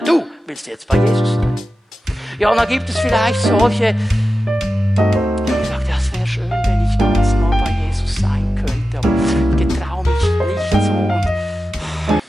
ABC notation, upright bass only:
X:1
M:4/4
L:1/8
Q:"Swing" 1/4=118
K:Bbmix
V:1 name="Upright bass" clef=bass
z3 B,,2 =B,, z2 | [K:Cm] C, z F,,2 G,,2 A,,2 | =A,,2 G,,2 D,,2 C,,2 | B,,,2 A,,,2 G,,,2 F,,,2 |
G,,,2 B,,,2 C,,2 _D,,2 | F,,2 G,,2 F,,2 E,,2 |]